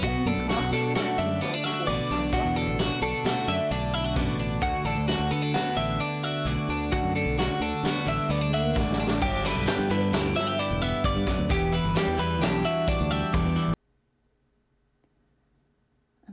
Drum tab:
CC |------------------------------|------------------------------|------------------------------|------------------------------|
HH |x--x--x--x--x--x--x--x--x--x--|x--x--x--x--x--x--x--x--x--x--|x--x--x--x--x--x--x--x--x--x--|x--x--x--x--x--x--x--x--------|
SD |------o--o--o-----o--o-----o--|------o-----o-----------o-----|------o-----o-----------------|------o-----o-----------o-o-o-|
BD |o-----------------------------|o-----------------------o-----|o-----------------------------|o-----------------------o-----|

CC |x-----------------------------|------------------------------|
HH |---x--x--x--x--x--x--x--x--x--|x--x--x--x--x--x--x--x--x--x--|
SD |---o--o-----o--o-----------o--|------o-----o-----------------|
BD |o-----------------------o--o--|o-----------------o-----o-----|